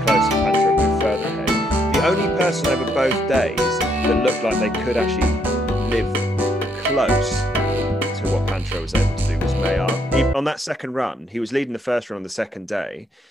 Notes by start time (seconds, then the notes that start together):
Already playing: E3 E4
0.07 D2 D3 A3 D4 E4 A4, high bongo, high timbale, long guiro, claves
0.30 A3 D4 E4 G4 D5, high timbale
0.42 D3
0.53 D3 A3 D4 E4, high bongo, high timbale, low timbale, short guiro, claves
0.77 D2 E3 A3 D4 E4, high bongo, short guiro
1.01 A3 A4, muted nylon-string guitar stroke, high bongo, high timbale, long guiro
1.24 E3 E4, high bongo
1.47 D2 D3 A3 D4 E4 A4, high bongo, low bongo, high timbale, low timbale, short guiro, claves
1.70 D2 G3 G4, high bongo, short guiro
1.93 E2 B2 D3 E3 G3 B3 E4 B4, high bongo, high timbale, long guiro
2.17 D3 G3 B3 E4 G4
2.28 E3
2.41 D3 G3 B3 E4, high bongo, high timbale, low timbale, short guiro, claves
2.63 E2 D3 E3 G3 B3 E4 D5, high bongo, high timbale, short guiro
2.87 muted nylon-string guitar stroke, high bongo, long guiro
3.11 G3 G4, high bongo, high timbale, claves
3.34 E2 D3 G3 B3 E4, high bongo, low bongo, low timbale, short guiro
3.57 E2 F#4 B4, high bongo, high timbale, short guiro
3.80 D2 D3 A3 D4 F#4, high bongo, high timbale, long guiro, claves
4.03 A3 D4 F#4 D5, high timbale
4.15 D3
4.27 D3 A3 D4 F#4, high bongo, high timbale, low timbale, short guiro, claves
4.50 D2 F#3 A3 D4 F#4, high bongo, short guiro
4.75 A3 A4, muted nylon-string guitar stroke, high bongo, high timbale, long guiro
4.98 F#3 F#4, high bongo
5.21 D2 D3 A3 D4 F#4, high bongo, low bongo, high timbale, short guiro, claves
5.44 D2 B3 B4, high bongo, low timbale, short guiro
5.67 G1 G3 B3 F#4, high bongo, long guiro
5.91 B3 F#4, high bongo, high timbale
6.02 G2
6.14 G3 B3 F#4, high bongo, high timbale, short guiro, claves
6.37 G1 B3 D4 F#4 G4 B4 D5, high bongo, short guiro
6.61 muted nylon-string guitar stroke, high bongo, high timbale, long guiro
6.85 E4 E5, high bongo, high timbale, claves
7.08 G1 G3 B3 F#4 B4 D5 F#5, high bongo, low bongo, short guiro
7.31 G1, short guiro
7.55 G1 B2 D3 G3 B3 E4 G4 B4 E5, high bongo, high timbale, long guiro, claves
7.78 D3 G3 B3 E4, high bongo
7.90 G2
8.01 D3 G3 B3 E4, high bongo, high timbale, short guiro, claves
8.24 G1 D3 G3 B3 E4, high bongo, short guiro
8.48 muted nylon-string guitar stroke, high bongo, high timbale, long guiro
8.71 high bongo, high timbale
8.94 G1 D3 G3 B3 E4, high bongo, low bongo, high timbale, short guiro, claves
9.18 G1, short guiro
9.41 C2 C3 E3 G3 B3 E4, high bongo, long guiro
9.64 E3 G3 B3 E4, high bongo, high timbale
9.76 C3
9.88 E3 G3 B3 E4, high bongo, high timbale, short guiro, claves
10.11 C2 E3 G3 B3 E4 B4 C5 E5, high bongo, short guiro